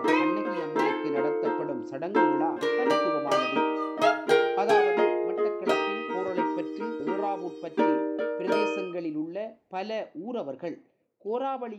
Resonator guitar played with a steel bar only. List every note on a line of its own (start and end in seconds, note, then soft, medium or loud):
0.08 0.73 D#4 medium
0.08 0.61 C5 medium
0.61 0.79 A#4 medium
0.79 1.43 C4 medium
0.79 1.43 A4 medium
2.61 2.86 D4 medium
2.61 2.90 A#4 medium
2.90 3.26 G4 medium
2.90 3.27 D5 medium
3.31 3.96 G4 medium
3.31 3.80 D#5 loud
3.80 4.01 D5 loud
4.02 4.10 G#4 medium
4.02 4.09 F5 medium
4.29 4.67 A#4 medium
4.29 4.69 G5 loud
4.69 5.35 G#4 medium
4.69 5.35 F5 medium
5.69 7.76 G4 medium
5.69 7.76 D#5 loud
8.52 8.89 D#5 medium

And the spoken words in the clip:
கண்ணகி அம்மனுக்கு நடத்தப்படும் சடங்கு விழா தனித்துவமானது. அதாவது மட்டக்களப்பின் கோரளைப்பற்று ஏறாவூர்பற்று பிரதேசங்களில் உள்ள பல ஊரவர்கள் கோராவளி